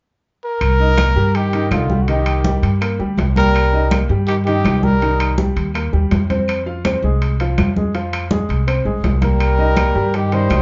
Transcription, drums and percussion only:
0.61 high conga, high timbale, claves
0.79 high conga
0.97 high conga, high timbale, low timbale, claves
1.17 high conga
1.35 high conga, high timbale
1.53 high conga, high timbale
1.71 high conga, high timbale, low timbale, claves
1.90 high conga
2.08 high conga, high timbale
2.26 high conga, high timbale, claves
2.44 high conga, low timbale
2.63 high conga, high timbale
2.81 high conga, high timbale, claves
3.00 high conga
3.18 high conga, high timbale, low timbale
3.36 high conga, high timbale
3.55 high timbale, claves
3.73 high conga
3.91 high conga, high timbale, low timbale, claves
4.10 high conga
4.28 high conga, high timbale
4.47 high conga, high timbale
4.65 high conga, high timbale, low timbale, claves
4.83 high conga
5.02 high conga, high timbale
5.20 high conga, high timbale, claves
5.38 high conga, low timbale
5.57 high conga, high timbale
5.74 high conga, high timbale, claves
5.93 high conga
6.11 high conga, high timbale, low timbale
6.30 high conga, high timbale
6.48 high conga, high timbale, claves
6.67 high conga
6.85 high conga, high timbale, low timbale, claves
7.03 high conga
7.22 high conga, high timbale
7.40 high conga, high timbale
7.58 high conga, high timbale, low timbale, claves
7.76 high conga
7.95 high conga, high timbale
8.13 high conga, high timbale, claves
8.31 high conga, low timbale
8.49 high conga, high timbale
8.67 high conga, high timbale, claves
8.86 high conga
9.04 high conga, high timbale, low timbale
9.22 high conga, high timbale
9.40 high conga, high timbale, claves
9.59 high conga
9.77 high conga, high timbale, low timbale, claves
9.95 high conga
10.14 high conga, high timbale
10.32 high conga, high timbale
10.50 high conga, high timbale, low timbale, claves

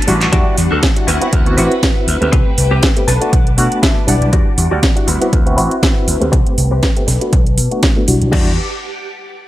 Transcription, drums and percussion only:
0.02 closed hi-hat
0.08 open hi-hat
0.21 clap, closed hi-hat
0.33 kick, closed hi-hat
0.58 open hi-hat
0.83 kick, snare, closed hi-hat
0.96 closed hi-hat
1.08 open hi-hat
1.22 closed hi-hat
1.33 kick, closed hi-hat
1.46 closed hi-hat
1.58 open hi-hat
1.72 closed hi-hat
1.83 kick, snare, closed hi-hat
2.08 open hi-hat
2.22 closed hi-hat
2.33 kick, closed hi-hat
2.58 open hi-hat
2.83 kick, snare, closed hi-hat
2.97 closed hi-hat
3.08 snare, open hi-hat
3.22 closed hi-hat
3.33 kick, closed hi-hat
3.47 closed hi-hat
3.58 open hi-hat
3.72 closed hi-hat
3.83 kick, snare, closed hi-hat
4.08 open hi-hat
4.22 closed hi-hat
4.33 kick, closed hi-hat
4.58 open hi-hat
4.83 kick, snare, closed hi-hat
4.97 closed hi-hat
5.08 open hi-hat
5.22 closed hi-hat
5.33 kick, closed hi-hat
5.47 closed hi-hat
5.58 open hi-hat
5.71 closed hi-hat
5.83 kick, snare, closed hi-hat
6.08 open hi-hat
6.22 closed hi-hat
6.33 kick, closed hi-hat
6.47 closed hi-hat
6.58 open hi-hat
6.83 kick, snare, closed hi-hat
6.97 closed hi-hat
7.08 snare, open hi-hat
7.21 closed hi-hat
7.33 kick, closed hi-hat
7.47 closed hi-hat
7.58 open hi-hat
7.71 closed hi-hat
7.83 kick, snare, closed hi-hat
8.08 open hi-hat
8.22 closed hi-hat
8.33 kick, crash

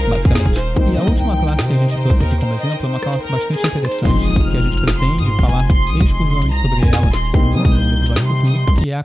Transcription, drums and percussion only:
0.25 kick, closed hi-hat
0.35 snare, closed hi-hat
0.46 kick
0.56 snare, closed hi-hat
0.76 kick, closed hi-hat
1.07 kick, closed hi-hat
1.48 closed hi-hat
1.59 snare
1.90 closed hi-hat
2.10 kick
2.20 closed hi-hat
2.31 closed hi-hat
2.41 closed hi-hat
2.72 closed hi-hat
3.03 cross-stick
3.13 closed hi-hat
3.54 closed hi-hat
3.64 snare, closed hi-hat
3.71 closed hi-hat
3.78 closed hi-hat
3.85 cross-stick, closed hi-hat
3.92 closed hi-hat
3.98 closed hi-hat
4.05 kick, closed hi-hat, crash
4.36 kick, closed hi-hat
4.77 closed hi-hat
4.88 snare
5.18 closed hi-hat
5.39 kick
5.49 closed hi-hat
5.59 closed hi-hat
5.70 kick, closed hi-hat
6.01 kick, closed hi-hat
6.42 closed hi-hat
6.83 kick, closed hi-hat
6.93 snare, closed hi-hat
7.03 kick
7.13 snare, closed hi-hat
7.34 kick, closed hi-hat
7.65 kick, closed hi-hat
8.06 closed hi-hat
8.16 snare
8.47 closed hi-hat
8.68 kick
8.78 closed hi-hat

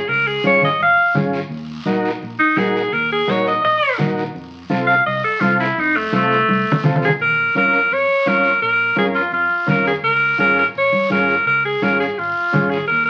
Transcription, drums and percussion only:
0.09 high conga, long guiro
0.44 high conga, short guiro
0.61 low conga, short guiro
0.79 high conga, long guiro
1.15 high conga, low conga, short guiro
1.33 short guiro
1.51 high conga, long guiro
1.86 high conga, short guiro
2.05 short guiro
2.22 high conga, long guiro
2.57 high conga, short guiro
2.76 short guiro
2.93 high conga, long guiro
3.28 high conga, short guiro
3.46 short guiro
3.63 high conga, long guiro
3.99 high conga, low conga, short guiro
4.18 short guiro
4.34 high conga, long guiro
4.70 high conga, short guiro
4.89 short guiro
5.05 high conga, long guiro
5.41 high conga, short guiro
5.60 short guiro
5.76 high conga, long guiro
6.13 high conga, short guiro
6.31 short guiro
6.49 high conga, long guiro
6.72 low conga
6.84 low conga, short guiro
6.96 low conga
7.02 short guiro
7.08 low conga
7.20 long guiro
7.55 high conga, short guiro
7.72 short guiro
7.91 long guiro
8.27 high conga, short guiro
8.44 short guiro
8.62 long guiro
8.97 high conga, short guiro
9.15 short guiro
9.32 long guiro
9.68 high conga, low conga, short guiro
9.86 short guiro
10.04 long guiro
10.39 high conga, short guiro
10.58 short guiro
10.75 long guiro
10.92 high conga
11.10 high conga, short guiro
11.29 short guiro
11.47 long guiro
11.82 high conga, short guiro
12.00 short guiro
12.19 long guiro
12.54 high conga, low conga, short guiro
12.72 short guiro
12.89 long guiro

